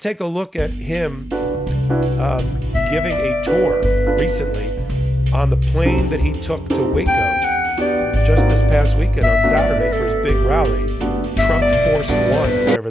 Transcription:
0.58 upright bass G1, kick, open hi-hat
0.94 closed hi-hat
1.31 grand piano D4 F#4 A4 B4, open hi-hat
1.42 upright bass B1
1.54 upright bass C#2
1.67 upright bass C2, kick, open hi-hat
1.90 grand piano D4 E4 F#4 B4
2.02 open hi-hat
2.38 upright bass A1, closed hi-hat
2.62 open hi-hat
2.75 upright bass G1, clarinet E5, kick, open hi-hat
3.10 clarinet D5, closed hi-hat
3.46 grand piano D4 F#4 A4 B4, clarinet B4, open hi-hat
3.69 muted upright bass stroke
3.82 upright bass G1, clarinet B4, kick, open hi-hat
4.06 grand piano D4 F4 A4 B4
4.18 closed hi-hat
4.54 open hi-hat
4.77 upright bass B1
4.89 upright bass C2, kick, open hi-hat
5.26 closed hi-hat
5.62 open hi-hat
5.85 grand piano C4 D#4 G4 A4
5.98 upright bass F2, kick, open hi-hat
6.21 kick
6.34 open hi-hat
6.70 grand piano C4 D#4 G4 A4, closed hi-hat
6.92 upright bass D#2
7.05 upright bass E2, clarinet G5, kick, open hi-hat
7.42 clarinet F#5, closed hi-hat
7.65 open hi-hat
7.77 grand piano B3 D4 F#4 G4, clarinet D5, open hi-hat
8.01 upright bass A1
8.13 upright bass G#1, clarinet D5, kick, open hi-hat
8.36 grand piano A#3 C4 D#4 F#4
8.49 closed hi-hat
8.72 open hi-hat
8.85 closed hi-hat
9.21 upright bass G1, clarinet E5, kick, open hi-hat
9.44 grand piano A3 B3 D4 F#4
9.57 clarinet D5, closed hi-hat
9.80 clarinet B4
9.92 clarinet A4, open hi-hat
10.28 upright bass G1, clarinet G4, kick, open hi-hat
10.65 closed hi-hat
10.88 open hi-hat
11.00 upright bass F#1, grand piano A3 B3 D4 F#4, closed hi-hat
11.24 open hi-hat
11.36 upright bass G1, clarinet E5, kick, ride
11.62 clarinet D5
11.72 upright bass B1, kick, hi-hat pedal, ride
11.95 ride
12.08 upright bass A1, grand piano G3 B3 D4 F#4 A4, clarinet D5, kick, ride
12.31 clarinet C5, snare
12.44 upright bass G1, clarinet B4, kick, ride
12.67 grand piano G3 B3 D4 F4 G#4, clarinet B4, snare, ride

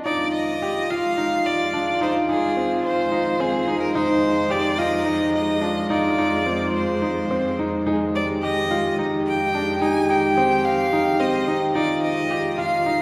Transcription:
0.04 string section F2 D#3 G#3, grand piano D#4, french horn F4, violin D5
0.33 violin D#5
0.62 grand piano G4
0.90 grand piano F4, violin F5
1.18 grand piano D#4
1.46 violin D5
1.74 grand piano D4
2.01 grand piano D#4, violin C5
2.29 grand piano D#4, violin G#4
2.57 grand piano C4
2.86 violin C5
3.12 grand piano D#4
3.40 grand piano C4, violin G#4
3.68 grand piano D#4
3.81 violin A#4
3.95 grand piano D#4, french horn D#4, violin C5
4.50 grand piano G4, violin D5
4.78 french horn D#4, grand piano F4, violin D#5
5.06 grand piano D#4
5.35 violin D#5
5.61 grand piano D4, french horn F4
5.90 grand piano D#4, violin D5
6.18 grand piano D#4
6.46 grand piano C4
6.75 violin C5
7.02 grand piano D#4
7.31 grand piano C4
7.59 grand piano D#4
7.86 string section D#3, grand piano D#4, french horn G#4
8.14 french horn G4, violin D5
8.42 grand piano G4, violin D#5
8.71 grand piano F4
8.99 grand piano D#4
9.27 violin G5
9.55 grand piano D4
9.81 grand piano D#4, violin G#5
10.09 grand piano D#4, violin G5
10.37 grand piano C4
10.65 violin F5
10.93 grand piano D#4
11.19 grand piano C4, violin D#5
11.48 grand piano D#4
11.74 grand piano D#4, french horn F4, violin D5
12.02 violin D#5
12.31 grand piano G4
12.58 grand piano F4, violin F5
12.86 grand piano D#4

